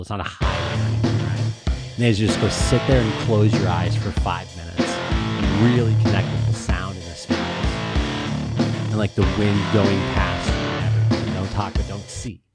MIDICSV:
0, 0, Header, 1, 3, 480
1, 0, Start_track
1, 0, Key_signature, -1, "minor"
1, 0, Tempo, 625652
1, 328, Time_signature, 4, 2, 24, 8
1, 4648, Tempo, 632911
1, 9371, End_track
2, 0, Start_track
2, 0, Title_t, "Distorted electric guitar"
2, 0, Program_c, 0, 30
2, 316, Note_on_c, 0, 38, 96
2, 317, Note_on_c, 0, 45, 104
2, 328, Note_on_c, 0, 50, 100
2, 543, Note_off_c, 0, 38, 0
2, 544, Note_off_c, 0, 45, 0
2, 552, Note_on_c, 0, 38, 57
2, 554, Note_on_c, 0, 45, 65
2, 560, Note_off_c, 0, 50, 0
2, 751, Note_off_c, 0, 38, 0
2, 752, Note_off_c, 0, 45, 0
2, 798, Note_on_c, 0, 38, 68
2, 800, Note_on_c, 0, 45, 79
2, 906, Note_off_c, 0, 38, 0
2, 909, Note_off_c, 0, 45, 0
2, 916, Note_on_c, 0, 38, 67
2, 918, Note_on_c, 0, 45, 80
2, 1113, Note_off_c, 0, 38, 0
2, 1114, Note_off_c, 0, 45, 0
2, 1749, Note_on_c, 0, 41, 95
2, 1751, Note_on_c, 0, 48, 104
2, 1761, Note_on_c, 0, 53, 109
2, 1974, Note_off_c, 0, 41, 0
2, 1978, Note_on_c, 0, 45, 86
2, 1980, Note_off_c, 0, 48, 0
2, 1983, Note_on_c, 0, 52, 96
2, 1987, Note_off_c, 0, 53, 0
2, 1990, Note_on_c, 0, 57, 99
2, 2212, Note_off_c, 0, 45, 0
2, 2215, Note_on_c, 0, 38, 97
2, 2221, Note_off_c, 0, 52, 0
2, 2221, Note_off_c, 0, 57, 0
2, 2224, Note_on_c, 0, 45, 96
2, 2224, Note_on_c, 0, 50, 100
2, 2445, Note_off_c, 0, 38, 0
2, 2454, Note_off_c, 0, 45, 0
2, 2454, Note_on_c, 0, 38, 57
2, 2463, Note_on_c, 0, 45, 73
2, 2468, Note_off_c, 0, 50, 0
2, 2662, Note_off_c, 0, 38, 0
2, 2666, Note_off_c, 0, 45, 0
2, 2709, Note_on_c, 0, 38, 76
2, 2710, Note_on_c, 0, 45, 81
2, 2825, Note_off_c, 0, 38, 0
2, 2825, Note_off_c, 0, 45, 0
2, 2834, Note_on_c, 0, 38, 63
2, 2834, Note_on_c, 0, 45, 73
2, 3032, Note_off_c, 0, 38, 0
2, 3032, Note_off_c, 0, 45, 0
2, 3661, Note_on_c, 0, 41, 104
2, 3667, Note_on_c, 0, 48, 101
2, 3675, Note_on_c, 0, 53, 112
2, 3905, Note_off_c, 0, 41, 0
2, 3908, Note_on_c, 0, 45, 96
2, 3910, Note_off_c, 0, 48, 0
2, 3913, Note_on_c, 0, 52, 97
2, 3914, Note_off_c, 0, 53, 0
2, 3917, Note_on_c, 0, 57, 100
2, 4142, Note_off_c, 0, 45, 0
2, 4145, Note_on_c, 0, 38, 106
2, 4153, Note_off_c, 0, 52, 0
2, 4156, Note_off_c, 0, 57, 0
2, 4156, Note_on_c, 0, 45, 100
2, 4160, Note_on_c, 0, 50, 117
2, 4391, Note_off_c, 0, 38, 0
2, 4396, Note_off_c, 0, 45, 0
2, 4398, Note_off_c, 0, 50, 0
2, 4402, Note_on_c, 0, 38, 69
2, 4406, Note_on_c, 0, 45, 60
2, 4598, Note_off_c, 0, 38, 0
2, 4601, Note_off_c, 0, 45, 0
2, 4648, Note_on_c, 0, 38, 70
2, 4651, Note_on_c, 0, 45, 71
2, 4754, Note_off_c, 0, 38, 0
2, 4756, Note_off_c, 0, 45, 0
2, 4763, Note_on_c, 0, 38, 71
2, 4765, Note_on_c, 0, 45, 78
2, 4957, Note_off_c, 0, 38, 0
2, 4958, Note_off_c, 0, 45, 0
2, 5588, Note_on_c, 0, 41, 106
2, 5597, Note_on_c, 0, 48, 106
2, 5598, Note_on_c, 0, 53, 98
2, 5826, Note_off_c, 0, 41, 0
2, 5830, Note_on_c, 0, 45, 90
2, 5833, Note_off_c, 0, 48, 0
2, 5833, Note_off_c, 0, 53, 0
2, 5841, Note_on_c, 0, 52, 97
2, 5843, Note_on_c, 0, 57, 105
2, 6069, Note_off_c, 0, 45, 0
2, 6073, Note_on_c, 0, 38, 91
2, 6075, Note_off_c, 0, 52, 0
2, 6076, Note_off_c, 0, 57, 0
2, 6079, Note_on_c, 0, 45, 105
2, 6088, Note_on_c, 0, 50, 106
2, 6301, Note_off_c, 0, 38, 0
2, 6309, Note_off_c, 0, 45, 0
2, 6310, Note_on_c, 0, 38, 68
2, 6318, Note_off_c, 0, 50, 0
2, 6318, Note_on_c, 0, 45, 75
2, 6508, Note_off_c, 0, 38, 0
2, 6512, Note_off_c, 0, 45, 0
2, 6550, Note_on_c, 0, 38, 68
2, 6550, Note_on_c, 0, 45, 79
2, 6666, Note_off_c, 0, 38, 0
2, 6666, Note_off_c, 0, 45, 0
2, 6675, Note_on_c, 0, 38, 61
2, 6675, Note_on_c, 0, 45, 74
2, 6870, Note_off_c, 0, 38, 0
2, 6870, Note_off_c, 0, 45, 0
2, 7039, Note_on_c, 0, 48, 95
2, 7053, Note_on_c, 0, 55, 104
2, 7154, Note_off_c, 0, 48, 0
2, 7160, Note_on_c, 0, 38, 88
2, 7161, Note_off_c, 0, 55, 0
2, 7167, Note_on_c, 0, 45, 103
2, 7274, Note_off_c, 0, 38, 0
2, 7278, Note_off_c, 0, 45, 0
2, 7286, Note_on_c, 0, 40, 82
2, 7297, Note_on_c, 0, 47, 92
2, 7301, Note_on_c, 0, 52, 94
2, 7510, Note_off_c, 0, 40, 0
2, 7513, Note_on_c, 0, 48, 92
2, 7514, Note_off_c, 0, 52, 0
2, 7515, Note_off_c, 0, 47, 0
2, 7517, Note_on_c, 0, 60, 97
2, 7518, Note_on_c, 0, 55, 91
2, 7738, Note_off_c, 0, 48, 0
2, 7744, Note_off_c, 0, 55, 0
2, 7744, Note_on_c, 0, 41, 84
2, 7747, Note_on_c, 0, 48, 93
2, 7751, Note_off_c, 0, 60, 0
2, 7754, Note_on_c, 0, 53, 103
2, 7980, Note_off_c, 0, 41, 0
2, 7983, Note_on_c, 0, 38, 91
2, 7984, Note_off_c, 0, 48, 0
2, 7986, Note_off_c, 0, 53, 0
2, 7987, Note_on_c, 0, 45, 102
2, 7989, Note_on_c, 0, 50, 99
2, 8226, Note_off_c, 0, 38, 0
2, 8227, Note_off_c, 0, 45, 0
2, 8230, Note_off_c, 0, 50, 0
2, 8236, Note_on_c, 0, 45, 73
2, 8238, Note_on_c, 0, 38, 74
2, 8432, Note_off_c, 0, 45, 0
2, 8433, Note_off_c, 0, 38, 0
2, 8486, Note_on_c, 0, 45, 79
2, 8489, Note_on_c, 0, 38, 69
2, 8588, Note_off_c, 0, 38, 0
2, 8592, Note_off_c, 0, 45, 0
2, 8598, Note_on_c, 0, 38, 61
2, 8601, Note_on_c, 0, 45, 74
2, 8794, Note_off_c, 0, 38, 0
2, 8796, Note_off_c, 0, 45, 0
2, 9371, End_track
3, 0, Start_track
3, 0, Title_t, "Drums"
3, 324, Note_on_c, 9, 36, 117
3, 324, Note_on_c, 9, 46, 93
3, 401, Note_off_c, 9, 36, 0
3, 401, Note_off_c, 9, 46, 0
3, 570, Note_on_c, 9, 46, 67
3, 646, Note_off_c, 9, 46, 0
3, 796, Note_on_c, 9, 38, 126
3, 799, Note_on_c, 9, 46, 88
3, 872, Note_off_c, 9, 38, 0
3, 875, Note_off_c, 9, 46, 0
3, 1040, Note_on_c, 9, 38, 31
3, 1043, Note_on_c, 9, 46, 63
3, 1117, Note_off_c, 9, 38, 0
3, 1120, Note_off_c, 9, 46, 0
3, 1281, Note_on_c, 9, 36, 124
3, 1287, Note_on_c, 9, 46, 97
3, 1358, Note_off_c, 9, 36, 0
3, 1364, Note_off_c, 9, 46, 0
3, 1524, Note_on_c, 9, 46, 66
3, 1601, Note_off_c, 9, 46, 0
3, 1753, Note_on_c, 9, 38, 116
3, 1756, Note_on_c, 9, 46, 99
3, 1830, Note_off_c, 9, 38, 0
3, 1833, Note_off_c, 9, 46, 0
3, 1998, Note_on_c, 9, 36, 106
3, 2001, Note_on_c, 9, 46, 71
3, 2075, Note_off_c, 9, 36, 0
3, 2078, Note_off_c, 9, 46, 0
3, 2237, Note_on_c, 9, 46, 101
3, 2238, Note_on_c, 9, 36, 118
3, 2314, Note_off_c, 9, 46, 0
3, 2315, Note_off_c, 9, 36, 0
3, 2473, Note_on_c, 9, 46, 63
3, 2550, Note_off_c, 9, 46, 0
3, 2708, Note_on_c, 9, 38, 119
3, 2711, Note_on_c, 9, 46, 90
3, 2785, Note_off_c, 9, 38, 0
3, 2788, Note_off_c, 9, 46, 0
3, 2954, Note_on_c, 9, 46, 51
3, 3031, Note_off_c, 9, 46, 0
3, 3066, Note_on_c, 9, 38, 32
3, 3143, Note_off_c, 9, 38, 0
3, 3194, Note_on_c, 9, 46, 77
3, 3199, Note_on_c, 9, 36, 120
3, 3271, Note_off_c, 9, 46, 0
3, 3276, Note_off_c, 9, 36, 0
3, 3440, Note_on_c, 9, 46, 62
3, 3517, Note_off_c, 9, 46, 0
3, 3676, Note_on_c, 9, 38, 122
3, 3679, Note_on_c, 9, 46, 84
3, 3753, Note_off_c, 9, 38, 0
3, 3756, Note_off_c, 9, 46, 0
3, 3921, Note_on_c, 9, 46, 62
3, 3925, Note_on_c, 9, 36, 112
3, 3998, Note_off_c, 9, 46, 0
3, 4002, Note_off_c, 9, 36, 0
3, 4167, Note_on_c, 9, 46, 92
3, 4168, Note_on_c, 9, 36, 109
3, 4244, Note_off_c, 9, 46, 0
3, 4245, Note_off_c, 9, 36, 0
3, 4415, Note_on_c, 9, 46, 58
3, 4491, Note_off_c, 9, 46, 0
3, 4643, Note_on_c, 9, 38, 123
3, 4646, Note_on_c, 9, 46, 90
3, 4719, Note_off_c, 9, 38, 0
3, 4722, Note_off_c, 9, 46, 0
3, 4880, Note_on_c, 9, 46, 54
3, 4956, Note_off_c, 9, 46, 0
3, 5002, Note_on_c, 9, 38, 33
3, 5078, Note_off_c, 9, 38, 0
3, 5130, Note_on_c, 9, 36, 121
3, 5130, Note_on_c, 9, 46, 91
3, 5206, Note_off_c, 9, 36, 0
3, 5206, Note_off_c, 9, 46, 0
3, 5367, Note_on_c, 9, 46, 72
3, 5443, Note_off_c, 9, 46, 0
3, 5594, Note_on_c, 9, 38, 115
3, 5597, Note_on_c, 9, 46, 89
3, 5669, Note_off_c, 9, 38, 0
3, 5673, Note_off_c, 9, 46, 0
3, 5838, Note_on_c, 9, 46, 68
3, 5845, Note_on_c, 9, 36, 114
3, 5914, Note_off_c, 9, 46, 0
3, 5921, Note_off_c, 9, 36, 0
3, 6084, Note_on_c, 9, 46, 97
3, 6087, Note_on_c, 9, 36, 120
3, 6160, Note_off_c, 9, 46, 0
3, 6163, Note_off_c, 9, 36, 0
3, 6324, Note_on_c, 9, 46, 67
3, 6400, Note_off_c, 9, 46, 0
3, 6571, Note_on_c, 9, 38, 127
3, 6574, Note_on_c, 9, 46, 91
3, 6647, Note_off_c, 9, 38, 0
3, 6650, Note_off_c, 9, 46, 0
3, 6806, Note_on_c, 9, 46, 60
3, 6882, Note_off_c, 9, 46, 0
3, 7049, Note_on_c, 9, 46, 88
3, 7050, Note_on_c, 9, 36, 115
3, 7125, Note_off_c, 9, 46, 0
3, 7126, Note_off_c, 9, 36, 0
3, 7287, Note_on_c, 9, 46, 63
3, 7363, Note_off_c, 9, 46, 0
3, 7513, Note_on_c, 9, 38, 118
3, 7516, Note_on_c, 9, 46, 86
3, 7589, Note_off_c, 9, 38, 0
3, 7592, Note_off_c, 9, 46, 0
3, 7760, Note_on_c, 9, 46, 59
3, 7766, Note_on_c, 9, 36, 109
3, 7836, Note_off_c, 9, 46, 0
3, 7842, Note_off_c, 9, 36, 0
3, 7999, Note_on_c, 9, 49, 108
3, 8005, Note_on_c, 9, 36, 127
3, 8075, Note_off_c, 9, 49, 0
3, 8081, Note_off_c, 9, 36, 0
3, 8241, Note_on_c, 9, 46, 61
3, 8317, Note_off_c, 9, 46, 0
3, 8478, Note_on_c, 9, 38, 119
3, 8481, Note_on_c, 9, 46, 81
3, 8553, Note_off_c, 9, 38, 0
3, 8556, Note_off_c, 9, 46, 0
3, 8717, Note_on_c, 9, 38, 31
3, 8720, Note_on_c, 9, 46, 55
3, 8793, Note_off_c, 9, 38, 0
3, 8796, Note_off_c, 9, 46, 0
3, 8840, Note_on_c, 9, 38, 34
3, 8916, Note_off_c, 9, 38, 0
3, 8966, Note_on_c, 9, 46, 87
3, 8967, Note_on_c, 9, 36, 107
3, 9042, Note_off_c, 9, 46, 0
3, 9043, Note_off_c, 9, 36, 0
3, 9213, Note_on_c, 9, 46, 72
3, 9289, Note_off_c, 9, 46, 0
3, 9371, End_track
0, 0, End_of_file